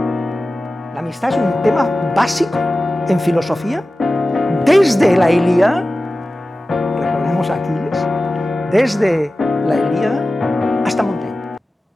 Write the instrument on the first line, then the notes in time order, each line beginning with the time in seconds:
grand piano
Already playing: B2 A#3 C#4 D#4 F#4
1.30 D#2 F#3 A#3 C#4 F4
1.64 D#2 F#3 A#3 C#4 F4
2.53 D#2 F#3 A#3 C#4 F4
4.00 C#3 G#3 B3 D#4 F4
4.33 C#3 G#3 B3 D#4 F4
5.01 B2 A#3 C#4 D#4 F#4
5.21 B2 A#3 C#4 D#4 F#4
6.69 D#2 F#3 A#3 C#4 F4
7.03 D#2 F#3 A#3 C#4 F4
7.92 D#2 F#3 A#3 C#4 F4
9.39 C#3 G#3 B3 D#4 F4
9.73 C#3 G#3 B3 D#4 F4
10.41 B2 A#3 C#4 D#4 F#4
10.61 B2 A#3 C#4 D#4 F#4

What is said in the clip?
La amistad es un tema básico en filosofía, desde la Ilíada, recordemos a Aquiles, desde la Ilíada hasta Montaigne.